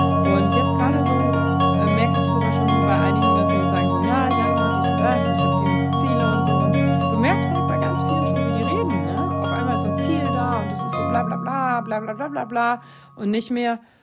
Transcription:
Already playing: F#2 F3 F#3 A#3 C#4
0.00 C#3 C#5 C#6
0.11 F#3 D#5
0.25 A#3 C#4
0.38 F5
0.52 C#3 C#5
0.65 A#5
0.79 A#3 C#4
0.93 C#4 F#5
1.06 A#3 F4 C#6
1.20 A#3 D#5
1.33 F3 A#4
1.47 F#5
1.60 C#3 C#5 C#6
1.74 F#3 D#5
1.87 A#3 C#4
2.01 F5
2.14 C#3 C#5
2.28 A#5
2.41 A#3 C#4
2.55 C#4 F#5
2.68 A#3 F4 C#6
2.82 A#3 D#5
2.95 F3 A#4
3.09 F#5
3.22 C#3 C#5 C#6
3.36 F#3 D#5
3.49 A#3 C#4
3.63 F5
3.76 C#3 C#5
3.90 A#5
4.04 A#3 C#4
4.16 C#4 F#5
4.31 A#3 F4 C#6
4.43 A#3 D#5
4.57 F3 A#4
4.71 F#5
4.84 C#3 C#5
4.98 F#3 D#5
5.12 A#3 C#4
5.25 F5
5.39 C#3 C#5
5.52 A#5
5.66 A#3 C#4
5.79 F#5
5.93 A#3 C#6
6.06 A#3 D#5
6.20 F3 A#4
6.33 F#5
6.47 C#3 C#5
6.60 F#3 D#5
6.74 A#3 C#4
6.87 F5
7.00 C#3 C#5
7.15 A#5
7.28 A#3 C#4
7.41 F#5
7.55 A#3 C#6
7.68 A#3 D#5
7.82 F3 A#4
7.95 F#5
8.09 C#5
8.22 F#3 D#5
8.36 A#3 C#4
8.49 F5
8.63 C#3 C#5
8.76 A#5
8.90 A#3 C#4
9.04 F#5
9.17 A#3 C#6
9.30 A#3 D#5
9.44 F3 A#4
9.58 F#5
9.71 C#5
9.84 F#3 D#5
9.98 A#3 C#4
10.12 F5
10.25 C#3 C#5
10.39 A#5
10.52 A#3 C#4
10.66 F#5
10.79 A#3 C#6
10.93 F#2 F3 F4 D#5 D#6

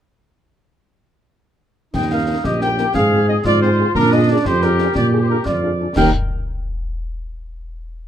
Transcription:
1.94 D#2 D#4 G5, concert bass drum, snare, crash
2.11 A#3 D#4 A#4 F5
2.28 A#3 D#4 A#4
2.44 A#1 G4 D#5, concert bass drum, snare
2.61 A#3 D#4 A#4 G5, snare
2.78 A#3 D#4 A#4, snare
2.94 G#2 G#4 F5, concert bass drum, snare
3.11 C4 F4 G#4
3.28 C4 F4 G#4 D#5
3.45 G#2 F4 D5, concert bass drum, snare
3.61 C4 F4 G#4 C5
3.79 C4 F4 G#4
3.95 A#2 D4 A#4, concert bass drum, snare
4.12 D4 F4 G#4 D#5
4.29 D4 F4 G#4 D5
4.45 F2 G4 C5, concert bass drum, snare
4.62 D4 F4 G#4 A#4, snare
4.78 D4 F4 G#4, snare
4.95 A#2 D5, concert bass drum, snare
5.12 D4 F4 G#4
5.21 C5
5.29 D4 F4 G#4 A#4
5.45 F2 F4 D5, concert bass drum, snare
5.62 D4 F4 G#4
5.79 D4 F4 G#4
5.96 D#2 D#4 G4 A#4 G5, concert bass drum, snare, crash

